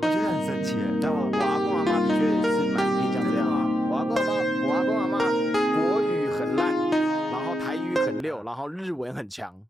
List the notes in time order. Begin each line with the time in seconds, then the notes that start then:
Already playing: A#4
0.03 G3 A#3 C4 D#4
1.33 G#4
1.41 G4
1.87 F4
2.09 D#4
2.44 A#4
2.78 G4 C5
4.16 C5
5.20 A#4
5.54 G#4
6.58 F4
6.92 D#4
7.96 C5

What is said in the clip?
我觉得很神奇。但我我阿公阿妈的确是蛮偏向这样的。我阿公阿妈，我阿公阿妈国语很烂。然后台语很溜，然后日文很强。